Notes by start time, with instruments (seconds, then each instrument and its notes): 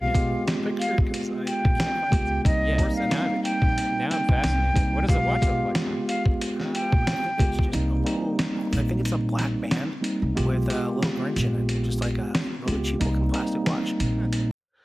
Already playing: tine electric piano G#3 B3 F4 G4, flute F5
0.14 upright bass B1, tine electric piano G#3 B3 F4 G4, kick, closed hi-hat
0.48 snare, closed hi-hat
0.80 flute F5, closed hi-hat
0.98 kick
1.14 closed hi-hat
1.47 flute G5, closed hi-hat
1.65 upright bass A#1, kick
1.80 snare, closed hi-hat
2.10 upright bass C#2, tine electric piano G#3 B3 F4 G4, kick, closed hi-hat
2.44 upright bass C2, tine electric piano G3 A#3 C4 D#4, flute D#5, kick, closed hi-hat
2.77 tine electric piano G3 A#3 C4 D#4, kick, closed hi-hat
2.96 flute F5
3.11 snare, closed hi-hat
3.43 flute G5, closed hi-hat
3.62 upright bass A#1, kick
3.78 closed hi-hat
4.11 flute G5, snare, closed hi-hat
4.29 upright bass C2, kick
4.44 upright bass C2, snare, closed hi-hat
4.73 upright bass C2, tine electric piano G3 A#3 C4 D#4, kick, closed hi-hat
5.08 upright bass B1, tine electric piano G#3 B3 F4 G4, flute F5, kick, closed hi-hat
5.41 upright bass B1, tine electric piano G#3 B3 F4 G4, kick, closed hi-hat
5.75 snare, closed hi-hat
6.08 flute F5, closed hi-hat
6.26 kick
6.41 closed hi-hat
6.60 snare
6.74 flute G5, closed hi-hat
6.92 upright bass A#1, kick
7.07 snare, closed hi-hat
7.38 upright bass C#2, tine electric piano G#3 B3 F4 G4, kick, closed hi-hat
7.59 kick
7.72 upright bass C2, tine electric piano G3 A#3 C4 D#4, closed hi-hat
8.04 tine electric piano G3 A#3 C4 D#4, closed hi-hat
8.39 snare, closed hi-hat
8.72 upright bass A#1, closed hi-hat
9.05 closed hi-hat
9.38 snare, closed hi-hat
9.71 snare, closed hi-hat
10.01 tine electric piano G3 A#3 C4 D#4, closed hi-hat
10.22 upright bass C2
10.35 upright bass B1, tine electric piano G#3 B3 F4 G4, closed hi-hat
10.68 tine electric piano G#3 B3 F4 G4, closed hi-hat
11.03 snare, closed hi-hat
11.36 upright bass A#1, closed hi-hat
11.69 closed hi-hat
12.02 closed hi-hat
12.35 snare, closed hi-hat
12.65 upright bass C#2, tine electric piano G#3 B3 F4 G4, closed hi-hat
12.99 upright bass C2, tine electric piano G3 A#3 C4 D#4, closed hi-hat
13.32 tine electric piano G3 A#3 C4 D#4, closed hi-hat
13.66 snare, closed hi-hat
14.00 upright bass A#1, closed hi-hat
14.33 closed hi-hat